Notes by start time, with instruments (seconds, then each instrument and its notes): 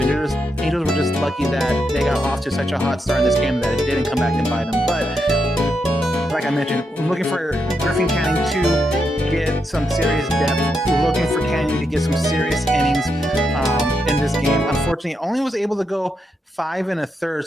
Already playing: fretless electric bass G#1, steel-string acoustic guitar G#4
0.01 steel-string acoustic guitar D3 F#3 B3 F#4 G#4
0.29 fretless electric bass C#2, steel-string acoustic guitar C#3 G#3 B3 F4 G#4
0.58 steel-string acoustic guitar C#3 G#3 B3 F4 G#4
0.84 fretless electric bass F#2, steel-string acoustic guitar C#3 E3 A3 C#4 F#4
0.88 steel-string acoustic guitar E5
1.01 steel-string acoustic guitar A3 C#4 F#4
1.13 steel-string acoustic guitar C#3 E3 A3 C#4 F#4 B4
1.40 fretless electric bass E2, steel-string acoustic guitar C#3 E3 A3 C#4 F#4
1.45 steel-string acoustic guitar C#5
1.61 steel-string acoustic guitar B4
1.68 fretless electric bass D2, steel-string acoustic guitar C#3 E3 A3 C#4 F#4
1.89 steel-string acoustic guitar A4
1.96 fretless electric bass C#2, steel-string acoustic guitar C#3 E3 B3 C#4 G4
2.01 steel-string acoustic guitar B4
2.11 steel-string acoustic guitar B3 C#4 G4
2.15 steel-string acoustic guitar C#5
2.23 steel-string acoustic guitar C#3 E3 B3 C#4 G4
2.51 fretless electric bass F#2, steel-string acoustic guitar C#3 E3 A#3 C#4 F#4
2.80 steel-string acoustic guitar C#3 E3 A#3 C#4 F#4
3.06 fretless electric bass B1, steel-string acoustic guitar B2 F#3 A3 D4 F#4 D5
3.23 steel-string acoustic guitar A3 D4 F#4
3.34 steel-string acoustic guitar B2 F#3 A3 D4 F#4 A4
3.62 fretless electric bass F#1, steel-string acoustic guitar B2 F#3 A3 D4 F#4 B4
3.78 steel-string acoustic guitar A4
3.90 steel-string acoustic guitar B2 F#3 A3 D4 F#4
4.05 steel-string acoustic guitar G#4
4.17 fretless electric bass E2, steel-string acoustic guitar E3 B3 D4 G#4 G#5
4.34 steel-string acoustic guitar B3 D4 G#4
4.45 steel-string acoustic guitar E3 B3 D4 G#4 E5
4.72 fretless electric bass B1, steel-string acoustic guitar E3 B3 D4 G#4 F#5
4.88 steel-string acoustic guitar E5
5.01 steel-string acoustic guitar E3 B3 D4 G#4
5.17 steel-string acoustic guitar D5
5.27 fretless electric bass A1, steel-string acoustic guitar C#3 E3 A3 C#4 G#4 E5
5.44 steel-string acoustic guitar A3 C#4 G#4
5.57 steel-string acoustic guitar C#3 E3 A3 C#4 G#4 B4
5.84 fretless electric bass E2, steel-string acoustic guitar C#3 E3 A3 C#4 G#4 C#5
6.02 steel-string acoustic guitar B4
6.13 steel-string acoustic guitar C#3 E3 A3 C#4 G#4
6.30 steel-string acoustic guitar G#4
6.41 steel-string acoustic guitar C#3 E3 A3 C#4 G#4 A4
6.56 steel-string acoustic guitar A3 C#4 G#4
6.68 steel-string acoustic guitar C#3 E3 A3 C#4 G#4
6.96 steel-string acoustic guitar C#3 E3 A3 C#4 G#4
7.23 steel-string acoustic guitar C#3 E3 A3 C#4 G#4
7.51 fretless electric bass F#1, steel-string acoustic guitar C#3 E3 A3 C#4 F#4
7.66 accordion D4
7.70 steel-string acoustic guitar B4
7.78 steel-string acoustic guitar C#3 E3 A3 C#4 F#4 C#5, accordion E4
7.95 steel-string acoustic guitar A3 C#4 F#4
8.07 fretless electric bass C#2, steel-string acoustic guitar C#3 E3 A3 C#4 F#4 E5, accordion A4
8.23 accordion A4, steel-string acoustic guitar F#5
8.35 steel-string acoustic guitar C#3 E3 A3 C#4 F#4
8.51 accordion G#4, steel-string acoustic guitar E5
8.62 fretless electric bass D2, steel-string acoustic guitar D3 F3 C4 D4 A4 D5, accordion F4
8.91 steel-string acoustic guitar D3 F3 C4 D4 A4, accordion C4
9.05 steel-string acoustic guitar C4 D4 A4
9.17 fretless electric bass G1, steel-string acoustic guitar D3 F3 B3 D4 G4
9.46 steel-string acoustic guitar D3 F3 B3 D4 G4
9.73 fretless electric bass A1, steel-string acoustic guitar C#3 E3 A3 C#4 G#4
9.90 accordion E4, steel-string acoustic guitar C#5
10.02 steel-string acoustic guitar C#3 E3 A3 C#4 G#4 E5, accordion G#4
10.17 steel-string acoustic guitar A3 C#4 G#4
10.29 fretless electric bass E2, steel-string acoustic guitar C#3 E3 A3 C#4 G#4 G#5, accordion C#5
10.47 accordion C#5, steel-string acoustic guitar A5
10.57 steel-string acoustic guitar C#3 E3 A3 C#4 G#4
10.73 accordion B4, steel-string acoustic guitar G#5
10.85 fretless electric bass B1, steel-string acoustic guitar B2 F#3 A3 D#4 F#4 F#5, accordion A4
11.12 steel-string acoustic guitar B2 F#3 A3 D#4 F#4 B4, accordion D#4
11.29 steel-string acoustic guitar A3 D#4 F#4
11.40 fretless electric bass C#2, steel-string acoustic guitar B2 F#3 A3 D#4 F#4
11.67 fretless electric bass D#2, steel-string acoustic guitar B2 F#3 A3 D#4 F#4
11.95 fretless electric bass E2, steel-string acoustic guitar E3 B3 D#4 G#4
12.10 accordion E4, steel-string acoustic guitar C#5
12.23 steel-string acoustic guitar E3 B3 D#4 G#4 D#5, accordion G#4
12.39 steel-string acoustic guitar B3 D#4 G#4
12.50 fretless electric bass B1, steel-string acoustic guitar E3 B3 D#4 G#4 E5, accordion G#4
12.66 accordion B4, steel-string acoustic guitar F#5
12.79 steel-string acoustic guitar E3 B3 D#4 G#4
12.95 accordion G#4, steel-string acoustic guitar E5
13.05 fretless electric bass E2, steel-string acoustic guitar E3 B3 D4 G#4
13.23 accordion F#4, steel-string acoustic guitar D5
13.33 fretless electric bass D2, steel-string acoustic guitar E3 B3 D4 G#4, accordion G#4
13.37 steel-string acoustic guitar E5
13.49 steel-string acoustic guitar B3 D4 G#4
13.60 fretless electric bass C#2, steel-string acoustic guitar E3 B3 D4 G#4, accordion B4
13.65 steel-string acoustic guitar G#5
13.78 accordion D5, steel-string acoustic guitar A5
13.89 fretless electric bass B1, steel-string acoustic guitar E3 B3 D4 G#4
14.05 accordion B4, steel-string acoustic guitar G#5
14.17 fretless electric bass A1, steel-string acoustic guitar C#3 E3 A3 C#4 G#4
14.33 accordion D4, steel-string acoustic guitar B4
14.44 steel-string acoustic guitar C#3 E3 A3 C#4 G#4 C#5, accordion E4
14.60 steel-string acoustic guitar A3 C#4 G#4
14.72 fretless electric bass E1, steel-string acoustic guitar C#3 E3 A3 C#4 G#4 E5, accordion G#4